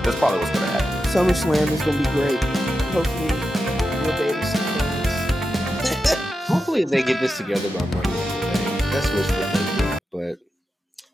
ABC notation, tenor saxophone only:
X:1
M:4/4
L:1/16
Q:1/4=120
K:Cmix
V:1 name="Tenor saxophone"
C2 E2 G2 F2 E4 z2 C2- | C8 B,2 C2 B,2 C2 | C2 E2 G2 F2 E2 F4 A2 | G2 F3 z2 E E4 z4 |
B,6 D2 D2 F2 G2 E2 |]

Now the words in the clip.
That's probably what's going to happen. SummerSlam is gonna be great. Hopefully, we'll be able to see fans. Hopefully, they get this together by Money in the Bank. That's wishful thinking, but